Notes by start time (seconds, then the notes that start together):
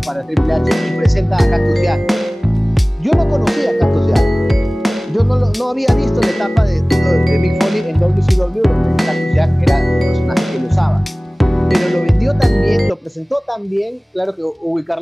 Already playing: E3 G3 B3 D4 F#4
0.03 closed hi-hat
0.37 E1 E3 G3 B3 D4 F#4, kick
0.67 B4, snare
0.72 closed hi-hat
1.05 G#1, kick
1.39 G1 F3 G3 A#3 D4 G4 A#4, kick, closed hi-hat
1.76 C5
2.09 snare, closed hi-hat
2.43 A1
2.77 kick, closed hi-hat
3.11 G1 F3 G3 A#3 D4 G4, kick
3.47 A#4, snare, closed hi-hat
3.81 F#1 F#3 A3 C#4 E4 G#4
4.15 F#3 A3 C#4 E4 G#4 B4, kick, closed hi-hat
4.50 C#5, kick
4.85 snare, closed hi-hat
5.19 G1
5.54 closed hi-hat
5.88 A1 F#3 A3 C#4 E4 G#4, kick, closed hi-hat
6.22 B4, snare, closed hi-hat
6.57 F1, kick
6.90 E1 E3 G3 B3 D4 F#4 B4, closed hi-hat
7.27 C#5
7.61 snare, closed hi-hat
7.95 G1
8.28 kick, closed hi-hat
8.64 E1 E3 G3 B3 D4 F#4, kick
8.99 B4, snare, closed hi-hat
9.33 F1
9.66 E1 E3 G3 B3 D4 F#4 B4, kick, closed hi-hat
10.01 C#5
10.37 snare, closed hi-hat
10.71 G1
11.06 closed hi-hat
11.40 E1 E3 G3 B3 D4 F#4, kick
11.71 B4
11.75 snare, closed hi-hat
12.09 G#1, kick
12.42 G1 F3 G3 A#3 D4 G4 A#4, kick, closed hi-hat
12.79 C5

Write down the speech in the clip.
para Triple H y presenta a Cactus Jack. Yo no conocía a Cactus Jack. Yo no, no había visto la etapa de, Mick Foley en WCW donde Cactus Jack era el personaje que él usaba. Pero lo vendió tan bien, lo presentó tan bien, claro que Hugo y